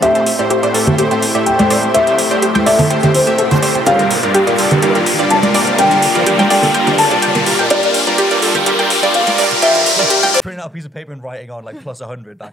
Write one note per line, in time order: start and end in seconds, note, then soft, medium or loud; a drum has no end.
0.00 0.13 A2 medium
0.00 3.82 A3 medium
0.00 0.13 A3 medium
0.00 3.82 C4 medium
0.00 3.83 E4 medium
0.00 0.13 G4 medium
0.00 0.06 G4 medium
0.00 10.40 G4 medium
0.00 0.13 C5 medium
0.00 3.83 C5 medium
0.00 0.65 E5 loud
0.00 closed hi-hat medium
0.00 riser medium
0.15 0.28 A2 medium
0.15 0.28 A3 medium
0.15 0.28 G4 medium
0.15 0.28 C5 medium
0.15 closed hi-hat soft
0.26 open hi-hat loud
0.39 0.60 A2 medium
0.39 0.60 A3 medium
0.39 0.60 G4 medium
0.39 0.60 C5 loud
0.39 0.42 D5 medium
0.39 closed hi-hat soft
0.50 0.54 G4 loud
0.50 closed hi-hat medium
0.63 0.72 A2 medium
0.63 0.72 A3 medium
0.63 0.72 G4 medium
0.63 0.72 C5 loud
0.63 0.70 D5 medium
0.63 closed hi-hat soft
0.74 0.95 A2 medium
0.74 0.95 A3 medium
0.74 0.95 G4 medium
0.74 0.95 A4 loud
0.74 open hi-hat loud
0.87 0.94 G4 medium
0.87 closed hi-hat soft
0.87 low conga medium
0.98 1.09 A2 medium
0.98 1.09 A3 medium
0.98 1.09 G4 medium
0.98 1.04 G4 medium
0.98 1.09 C5 loud
0.98 closed hi-hat medium
1.11 1.24 A2 medium
1.11 1.24 A3 medium
1.11 1.24 G4 medium
1.11 1.24 C5 medium
1.11 1.16 G5 medium
1.11 closed hi-hat soft
1.22 open hi-hat loud
1.35 1.56 A2 loud
1.35 1.56 A3 medium
1.35 1.56 G4 medium
1.35 1.38 D5 medium
1.35 1.56 E5 loud
1.46 1.90 G5 medium
1.46 closed hi-hat medium
1.59 1.69 A2 medium
1.59 1.69 A3 medium
1.59 1.69 G4 medium
1.59 1.69 C5 medium
1.59 1.66 D5 medium
1.59 closed hi-hat soft
1.59 high conga medium
1.70 1.91 A2 medium
1.70 1.91 A3 medium
1.70 1.91 G4 medium
1.70 1.91 C5 loud
1.70 1.76 D5 loud
1.70 open hi-hat loud
1.83 closed hi-hat soft
1.94 2.05 A2 medium
1.94 2.05 A3 medium
1.94 2.05 G4 medium
1.94 2.05 C5 medium
1.94 2.57 E5 loud
1.94 1.98 G5 medium
1.94 closed hi-hat medium
2.07 2.20 A2 medium
2.07 2.20 A3 medium
2.07 2.20 G4 medium
2.07 2.20 C5 medium
2.07 closed hi-hat soft
2.18 open hi-hat loud
2.31 2.52 A2 medium
2.31 2.52 A3 medium
2.31 2.52 G4 medium
2.31 2.52 C5 loud
2.31 2.34 D5 medium
2.31 closed hi-hat soft
2.42 2.50 G4 medium
2.42 closed hi-hat medium
2.55 2.64 A2 medium
2.55 2.64 A3 medium
2.55 2.64 G4 medium
2.55 2.64 C5 medium
2.55 2.62 G5 loud
2.55 closed hi-hat soft
2.55 high conga medium
2.66 2.87 A2 medium
2.66 2.87 A3 medium
2.66 2.87 G4 medium
2.66 2.87 A4 loud
2.66 2.72 D5 loud
2.66 3.10 E5 medium
2.66 open hi-hat loud
2.79 2.84 A4 medium
2.79 open hi-hat medium
2.79 low conga medium
2.90 3.01 A2 medium
2.90 3.01 A3 medium
2.90 3.01 G4 medium
2.90 3.01 C5 medium
2.90 2.94 G5 medium
2.90 closed hi-hat medium
3.03 3.16 A2 medium
3.03 3.16 A3 medium
3.03 3.08 G4 medium
3.03 3.16 G4 medium
3.03 3.16 C5 medium
3.03 closed hi-hat soft
3.03 low conga medium
3.14 3.77 C5 medium
3.14 open hi-hat loud
3.27 3.48 A2 loud
3.27 3.48 A3 medium
3.27 3.48 G4 medium
3.27 3.32 G4 medium
3.27 3.48 E5 loud
3.27 closed hi-hat soft
3.38 3.46 A4 medium
3.38 closed hi-hat medium
3.51 3.61 A2 medium
3.51 3.61 A3 medium
3.51 3.61 G4 medium
3.51 3.61 C5 medium
3.51 closed hi-hat soft
3.51 low conga loud
3.62 3.83 A3 medium
3.62 3.83 G4 medium
3.62 3.83 C5 loud
3.62 3.68 D5 medium
3.62 open hi-hat loud
3.75 3.80 G5 medium
3.75 closed hi-hat soft
3.86 3.97 G2 medium
3.86 3.97 G3 medium
3.86 10.40 A#3 medium
3.86 10.40 D4 medium
3.86 3.97 F4 medium
3.86 10.40 F4 medium
3.86 3.90 G4 medium
3.86 3.97 A#4 medium
3.86 7.67 D5 medium
3.86 4.49 F5 loud
3.86 closed hi-hat medium
3.99 4.12 G2 medium
3.99 4.12 G3 medium
3.99 4.12 F4 medium
3.99 4.12 A#4 medium
3.99 closed hi-hat soft
4.11 open hi-hat loud
4.23 4.44 G2 medium
4.23 4.44 G3 medium
4.23 4.44 F4 medium
4.23 4.44 A#4 loud
4.23 4.26 D5 medium
4.23 closed hi-hat soft
4.34 4.38 G4 loud
4.34 closed hi-hat medium
4.47 4.56 G2 medium
4.47 4.56 G3 medium
4.47 4.56 F4 medium
4.47 4.56 A#4 medium
4.47 4.54 D5 medium
4.47 closed hi-hat soft
4.58 4.79 G2 medium
4.58 4.79 G3 medium
4.58 4.79 F4 medium
4.58 4.79 A4 loud
4.58 open hi-hat loud
4.71 4.78 G4 medium
4.71 closed hi-hat soft
4.71 low conga medium
4.82 4.93 G2 medium
4.82 4.93 G3 medium
4.82 4.93 F4 medium
4.82 4.88 G4 medium
4.82 4.93 A#4 medium
4.82 closed hi-hat medium
4.95 5.08 G2 medium
4.95 5.08 G3 medium
4.95 5.08 F4 medium
4.95 5.08 A#4 medium
4.95 5.00 G5 medium
4.95 closed hi-hat soft
5.06 open hi-hat loud
5.19 5.40 G2 medium
5.19 5.40 G3 medium
5.19 5.40 F4 medium
5.19 5.22 D5 medium
5.19 5.40 D5 loud
5.19 closed hi-hat soft
5.30 5.74 A5 medium
5.30 closed hi-hat medium
5.43 5.53 G2 medium
5.43 5.53 G3 medium
5.43 5.53 F4 medium
5.43 5.53 A#4 medium
5.43 5.50 D5 medium
5.43 closed hi-hat soft
5.43 high conga medium
5.54 5.75 G2 loud
5.54 5.75 G3 medium
5.54 5.75 F4 medium
5.54 5.75 A#4 loud
5.54 5.60 D5 loud
5.54 open hi-hat loud
5.67 closed hi-hat soft
5.78 5.89 G2 medium
5.78 5.89 G3 medium
5.78 5.89 F4 medium
5.78 5.89 A#4 medium
5.78 5.82 G5 medium
5.78 6.42 G5 loud
5.78 closed hi-hat medium
5.91 6.04 G2 medium
5.91 6.04 G3 medium
5.91 6.04 F4 medium
5.91 6.04 A#4 medium
5.91 closed hi-hat soft
6.02 open hi-hat loud
6.15 6.36 G2 medium
6.15 6.36 G3 medium
6.15 6.36 F4 medium
6.15 6.36 A#4 loud
6.15 6.18 D5 medium
6.15 closed hi-hat soft
6.26 6.34 G4 medium
6.26 closed hi-hat medium
6.38 6.48 G2 medium
6.38 6.48 G3 medium
6.38 6.48 F4 medium
6.38 6.48 A#4 medium
6.38 6.46 G5 loud
6.38 closed hi-hat soft
6.38 high conga medium
6.50 6.71 G2 medium
6.50 6.71 G3 medium
6.50 6.71 F4 medium
6.50 6.71 A4 loud
6.50 6.56 D5 loud
6.50 6.94 G5 medium
6.50 open hi-hat loud
6.62 6.68 A4 medium
6.62 open hi-hat medium
6.62 low conga medium
6.74 6.85 G2 medium
6.74 6.85 G3 medium
6.74 6.85 F4 medium
6.74 6.85 A#4 medium
6.74 6.78 G5 medium
6.74 closed hi-hat medium
6.87 7.00 G2 medium
6.87 7.00 G3 medium
6.87 7.00 F4 medium
6.87 6.92 G4 medium
6.87 7.00 A#4 loud
6.87 closed hi-hat soft
6.87 low conga medium
6.98 7.61 A5 loud
6.98 open hi-hat loud
7.11 7.32 G2 medium
7.11 7.32 G3 medium
7.11 7.32 F4 medium
7.11 7.14 D5 medium
7.11 7.32 D5 loud
7.11 closed hi-hat soft
7.22 7.28 G5 medium
7.22 closed hi-hat medium
7.35 7.45 G2 medium
7.35 7.45 G3 medium
7.35 7.45 F4 medium
7.35 7.45 A#4 medium
7.35 closed hi-hat soft
7.35 low conga loud
7.46 7.67 G2 medium
7.46 7.67 G3 medium
7.46 7.67 F4 medium
7.46 7.67 A#4 loud
7.46 open hi-hat loud
7.59 7.62 G5 medium
7.59 closed hi-hat soft
7.70 7.81 G2 medium
7.70 7.81 G3 medium
7.70 7.81 F4 medium
7.70 7.74 G4 medium
7.70 7.81 A#4 medium
7.70 10.40 D5 loud
7.70 8.33 D5 loud
7.70 closed hi-hat medium
7.83 7.96 G2 medium
7.83 7.96 G3 medium
7.83 7.96 F4 medium
7.83 7.96 A#4 medium
7.83 closed hi-hat soft
7.94 open hi-hat loud
8.07 8.28 G2 medium
8.07 8.28 G3 medium
8.07 8.28 F4 medium
8.07 8.28 A#4 loud
8.07 8.10 D5 medium
8.07 closed hi-hat soft
8.18 8.21 G4 loud
8.18 closed hi-hat medium
8.31 8.40 G2 medium
8.31 8.40 G3 medium
8.31 8.40 F4 medium
8.31 8.40 A#4 medium
8.31 8.38 D5 medium
8.31 closed hi-hat soft
8.42 8.63 G2 medium
8.42 8.63 G3 medium
8.42 8.63 F4 medium
8.42 8.63 A4 loud
8.42 open hi-hat loud
8.55 8.62 G4 medium
8.55 closed hi-hat soft
8.55 low conga medium
8.66 8.77 G2 medium
8.66 8.77 G3 medium
8.66 8.77 F4 medium
8.66 8.72 G4 medium
8.66 8.77 A#4 loud
8.66 closed hi-hat loud
8.79 8.92 G2 medium
8.79 8.92 G3 medium
8.79 8.92 F4 medium
8.79 8.92 A#4 loud
8.79 8.84 G5 medium
8.79 closed hi-hat soft
8.90 open hi-hat loud
9.03 9.24 G2 medium
9.03 9.24 G3 medium
9.03 9.24 F4 medium
9.03 9.06 D5 medium
9.03 9.24 D5 loud
9.03 closed hi-hat soft
9.14 9.58 F5 medium
9.14 closed hi-hat medium
9.27 9.37 G2 medium
9.27 9.37 G3 medium
9.27 9.37 F4 medium
9.27 9.37 A#4 medium
9.27 9.34 D5 medium
9.27 closed hi-hat soft
9.27 high conga medium
9.38 9.59 G2 medium
9.38 9.59 G3 medium
9.38 9.59 F4 medium
9.38 9.59 A#4 loud
9.38 9.44 D5 loud
9.38 open hi-hat loud
9.51 closed hi-hat soft
9.62 9.73 G2 medium
9.62 9.73 G3 medium
9.62 9.73 F4 medium
9.62 9.73 A#4 medium
9.62 10.25 E5 loud
9.62 9.65 G5 medium
9.62 closed hi-hat medium
9.75 9.88 G2 medium
9.75 9.88 G3 medium
9.75 9.88 F4 medium
9.75 9.88 A#4 medium
9.75 closed hi-hat soft
9.86 open hi-hat loud
9.99 10.20 G2 medium
9.99 10.20 G3 medium
9.99 10.20 F4 medium
9.99 10.20 A#4 loud
9.99 10.02 D5 medium
9.99 closed hi-hat soft
10.10 10.18 G4 medium
10.10 closed hi-hat loud
10.23 10.32 G2 medium
10.23 10.32 G3 medium
10.23 10.32 F4 medium
10.23 10.32 A#4 medium
10.23 10.30 G5 loud
10.23 closed hi-hat soft
10.23 high conga medium
10.34 10.40 G2 medium
10.34 10.40 G3 medium
10.34 10.40 F4 medium
10.34 10.40 A4 loud
10.34 10.40 C5 loud
10.34 10.40 D5 loud
10.34 open hi-hat loud